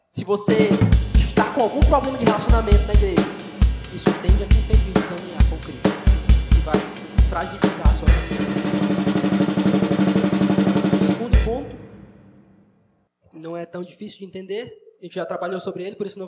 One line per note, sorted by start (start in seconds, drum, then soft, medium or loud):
0.48 snare medium
0.59 snare medium
0.71 snare medium
0.81 mid tom medium
0.92 kick loud
0.92 ride loud
1.14 kick medium
1.14 ride medium
1.37 snare loud
1.37 clap medium
1.37 ride loud
1.59 ride medium
1.82 kick loud
1.82 ride loud
2.04 ride medium
2.26 snare loud
2.26 clap medium
2.26 ride medium
2.49 kick medium
2.49 ride medium
2.71 kick loud
2.71 ride loud
2.94 kick medium
2.94 ride medium
3.17 snare loud
3.17 clap medium
3.17 ride medium
3.39 ride medium
3.62 kick loud
3.62 ride medium
3.84 ride medium
4.06 snare loud
4.06 clap loud
4.06 ride medium
4.29 kick medium
4.29 ride medium
4.51 kick loud
4.51 ride medium
4.73 kick medium
4.73 ride medium
4.95 snare loud
4.95 clap medium
4.95 ride medium
5.18 ride medium
5.40 kick loud
5.40 ride medium
5.62 ride medium
5.84 snare loud
5.84 clap medium
5.84 ride loud
6.07 kick medium
6.07 ride medium
6.29 kick loud
6.29 ride loud
6.51 kick medium
6.51 ride medium
6.73 snare loud
6.73 clap medium
6.73 ride medium
6.96 ride medium
7.18 kick loud
7.18 ride medium
7.41 ride medium
7.63 snare loud
7.63 clap medium
7.63 ride medium
7.85 kick medium
7.85 ride medium
8.07 kick loud
8.07 clap medium
8.07 crash loud
8.31 snare soft
8.39 snare medium
8.48 snare soft
8.56 snare soft
8.64 snare medium
8.73 snare medium
8.81 snare medium
8.90 snare medium
8.98 snare medium
9.06 snare medium
9.15 snare medium
9.23 snare medium
9.32 snare medium
9.40 snare medium
9.48 snare medium
9.57 snare medium
9.65 snare medium
9.73 snare medium
9.82 snare medium
9.91 snare medium
9.99 snare medium
10.07 snare medium
10.15 snare medium
10.24 snare medium
10.32 snare medium
10.41 snare medium
10.50 snare medium
10.58 snare medium
10.67 snare medium
10.75 snare medium
10.84 snare medium
10.93 snare medium
11.01 snare medium
11.09 snare medium
11.33 kick loud
11.33 crash loud